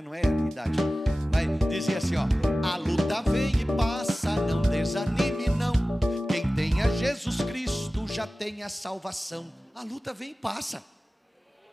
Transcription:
0.23 D#2 A#3 D#4 G4 D5, kick, closed hi-hat
0.38 closed hi-hat
0.51 closed hi-hat
0.65 D#2, closed hi-hat
0.78 A#3 D#4 G4 D5, snare, clap
1.06 D2, kick, open hi-hat
1.21 closed hi-hat
1.33 D#2, kick, closed hi-hat
1.48 G4 D5
1.61 A#3 D#4 G4 D5, kick, closed hi-hat
1.75 closed hi-hat
1.88 snare, clap
2.03 F2, closed hi-hat
2.16 C2, closed hi-hat
2.30 D2, kick, closed hi-hat
2.43 D#2 A#3 D#4 G4 D5, kick, closed hi-hat
2.71 closed hi-hat
2.85 D#2, closed hi-hat
2.99 A#3 D#4 G4 D5, snare, clap
3.14 closed hi-hat
3.26 C2 A#3 D#4 G4 D5, kick, open hi-hat
3.41 closed hi-hat
3.54 D2, kick, closed hi-hat
3.68 A#3 D#4 G4 D5, closed hi-hat
3.81 kick, closed hi-hat
3.96 closed hi-hat
4.09 snare, clap
4.23 D#2
4.36 A#1 A#3 F4 G#4 D5, closed hi-hat
4.51 G#1, closed hi-hat
4.64 A#1, kick, closed hi-hat
4.92 closed hi-hat
5.06 A#1, closed hi-hat
5.19 A#3 F4 G#4 D5, snare, clap
5.34 closed hi-hat
5.47 G#1, kick, open hi-hat
5.62 closed hi-hat
5.74 A#1, kick, closed hi-hat
5.89 G#4 D5
6.02 A#3 F4 G#4 D5, kick, closed hi-hat
6.17 closed hi-hat
6.30 snare, clap
6.44 C2, closed hi-hat
6.57 G1, closed hi-hat
6.71 G#1, kick, closed hi-hat
6.84 A#1 A#3 F4 G#4 D5, kick, closed hi-hat
7.12 closed hi-hat
7.26 A#1, closed hi-hat
7.39 A#3 F4 G#4 D5, snare, clap
7.54 closed hi-hat
7.66 G#1 A#3 F4 G#4 D5, kick, open hi-hat
7.82 closed hi-hat
7.94 A#1, kick, high tom
8.09 A#3 F4 G#4 D5
8.22 mid tom
8.49 D5, mid tom
8.64 C2 F5, mid tom
8.77 G1 G5, floor tom
8.91 G#1 G#5, floor tom

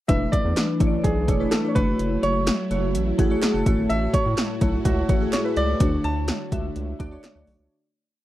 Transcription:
0.08 E1 E3 A3 D4 E4 B4 E5, kick, closed hi-hat
0.32 D5, kick, closed hi-hat
0.45 E2
0.56 snare, clap, closed hi-hat
0.80 A1 A3 D4 E4 C#5, kick, closed hi-hat
0.87 D5
1.04 B1 G#4, kick, closed hi-hat
1.28 E1 A3 D4 E4 C#5, kick, closed hi-hat
1.40 A3 D4 E4 B4
1.51 A4, snare, clap, closed hi-hat
1.63 A3 D4 E4 B4
1.68 C#5
1.75 F#1 F#3 A3 E4 F#4 B4 C#5, kick, closed hi-hat
1.99 F#1, closed hi-hat
2.23 F#1 C#5, closed hi-hat
2.47 snare, clap, closed hi-hat
2.70 F#1 A3 E4 F#4 C#5, closed hi-hat
2.95 A1, closed hi-hat
3.18 A1 A3 E4 F#4 G#4 F#5, kick, closed hi-hat
3.30 A3 E4 F#4 C#5
3.42 A5, snare, clap, closed hi-hat
3.54 F#1 A3 E4 F#4 C#5
3.66 A1 A2 A3 E4 F#4 C#5, kick, closed hi-hat
3.78 G#1
3.89 A1 E5, closed hi-hat
4.13 C#5, kick, closed hi-hat
4.26 A2
4.37 snare, clap, closed hi-hat
4.61 B1 A3 E4 F#4 C#5, kick, closed hi-hat
4.85 C#2 F#4, kick, closed hi-hat
5.08 A1 A3 E4 F#4 C#5, kick, closed hi-hat
5.20 A3 E4 F#4 G#4
5.33 C#5, snare, clap, closed hi-hat
5.44 A3 E4 F#4 B4
5.57 C#2 D5, closed hi-hat
5.80 D2 D3 A3 D4 F#4 C#5, kick, closed hi-hat
6.04 D2 A5, closed hi-hat
6.28 snare, clap, closed hi-hat
6.52 C#2 A3 D4 F#4 E5, kick, closed hi-hat
6.76 C#2, closed hi-hat
6.99 D2 A3 D4 F#4 D5, kick, closed hi-hat
7.11 A3 D4 F#4 C#5
7.24 snare, clap, closed hi-hat
7.35 D2 A3 D4 F#4 C#5
7.47 B1, open hi-hat
7.59 C#2

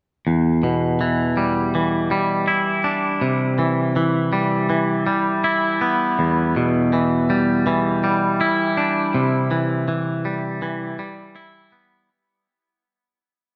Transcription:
0.27 E2
0.63 B2
1.01 E3
1.37 G3
1.75 E3
2.11 G3
2.48 E4
2.84 D4
3.21 C3
3.59 E3
3.96 E3
4.33 G3
4.70 E3
5.07 G3
5.44 E4
5.81 B3
6.19 E2
6.57 B2
6.93 E3
7.30 G3
7.67 E3
8.04 G3
8.41 E4
8.77 D4
9.14 C3
9.51 E3
9.88 E3
10.25 G3
10.62 E3
10.99 G3
11.36 E4
11.72 B3

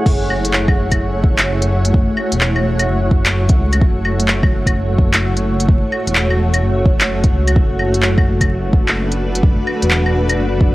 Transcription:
Already playing: A3 E4 G#4 C#5 F#5
0.06 F#1, kick, crash
0.25 F#4
0.30 claves
0.45 closed hi-hat
0.53 clap
0.68 kick, claves
0.92 kick, closed hi-hat, claves
1.24 kick
1.38 clap, closed hi-hat, claves
1.62 closed hi-hat
1.85 closed hi-hat
1.94 kick
2.17 claves
2.32 E1, closed hi-hat
2.41 clap
2.56 claves
2.79 closed hi-hat, claves
2.88 F#1
3.11 F#1, kick
3.26 clap, closed hi-hat
3.49 C#2, kick, closed hi-hat
3.58 C#2
3.73 closed hi-hat, claves
3.81 F#1, kick
4.05 claves
4.19 closed hi-hat
4.28 clap
4.43 kick, claves
4.66 kick, closed hi-hat, claves
4.98 kick
5.13 clap, closed hi-hat, claves
5.37 closed hi-hat
5.60 closed hi-hat
5.68 kick
5.92 claves
6.07 E1, closed hi-hat
6.15 clap
6.30 claves
6.54 closed hi-hat, claves
6.62 F#1
6.85 F#1, kick
7.01 clap, closed hi-hat
7.24 kick, closed hi-hat
7.33 C#2
7.47 closed hi-hat, claves
7.56 F#1, kick
7.65 D4
7.79 claves
7.93 B4, closed hi-hat
8.03 clap
8.18 F#5, kick, claves
8.41 kick, closed hi-hat, claves
8.73 kick
8.88 clap, closed hi-hat, claves
9.12 closed hi-hat
9.35 closed hi-hat
9.43 kick
9.67 claves
9.82 E1, closed hi-hat
9.90 clap
10.06 claves
10.29 closed hi-hat, claves
10.38 F#1
10.61 F#1, kick

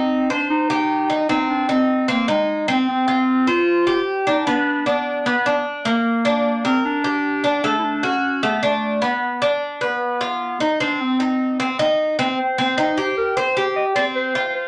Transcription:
Already playing: C4 D#4
0.30 D4 C5
0.50 D#4
0.70 G4
1.10 D#4
1.29 C4 D#4
1.49 D4
1.69 C4 D#4
2.08 A#3 C4
2.28 G#3 D#4
2.68 C4
2.89 C4
3.08 F4
3.47 F4 C5
3.87 G4
4.27 D4 D#4
4.47 B3 D4
4.86 B3 D4
5.26 B3
5.46 D4
5.85 A#3
6.25 D4
6.65 C4 A#4
6.85 D4
7.04 G4
7.44 D4
7.64 A3 D4
7.79 E4
7.84 D4
8.03 C#4 F#4
8.43 A3 B3
8.63 A3 D4
9.02 B3
9.42 D4
9.81 B3 B4
10.21 F4
10.60 D#4
10.80 C4 D4
11.01 C4
11.20 D#4
11.60 C4
11.79 D#4
12.19 C4
12.38 C5
12.58 C4
12.78 D#4
12.97 G4
13.17 A#4
13.37 C5
13.57 G4
13.76 D#5
13.95 C4 D5
14.15 C5
14.35 F4
14.55 C5

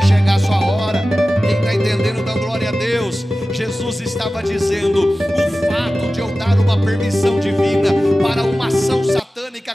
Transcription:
0.01 G2
0.10 G5
0.17 G5
0.27 G5
0.36 B4
0.44 G5
0.51 G5
0.61 G5
0.68 B4
0.78 E5
0.88 E5
0.94 E5
1.03 B3
1.11 D5
1.18 D5
1.28 D5
1.36 A2
1.43 C5
1.52 C5
1.63 C5
1.73 G4
1.80 C5
1.90 C5
1.99 C5
2.04 B2
2.18 C5
2.26 C5
2.36 C5
2.55 C5
2.62 C5
2.73 C5
2.93 B4
3.01 B4
3.13 B4
3.31 B4
3.42 B4
3.50 B4
3.68 B4
3.80 B4
3.87 B4
4.06 B4
4.16 B4
4.25 B4
4.34 E2
4.43 G4
4.53 G4
4.60 G4
4.73 E4
4.82 G4
4.94 G4
5.02 G4
5.20 D5
5.29 D5
5.38 D5
5.47 E4
5.53 D5
5.62 D5
5.70 D5
5.78 B2
5.86 C5
5.95 C5
6.03 C5
6.08 E4
6.18 C5
6.28 C5
6.36 C5
6.45 G2
6.51 B4
6.59 B4
6.67 B4
6.77 D4
6.82 B4
6.93 B4
7.00 B4
7.13 G4
7.23 G4
7.31 G4
7.37 D4
7.45 G4
7.51 G4
7.58 G4
7.66 D3
7.74 G4
7.83 G4
7.89 G4
7.96 D4
8.05 F#4
8.11 F#4
8.20 F#4
8.28 C3
8.36 G4
8.44 G4
8.52 G4
8.62 E4
8.73 G4
8.81 G4
8.91 G4
9.09 D5

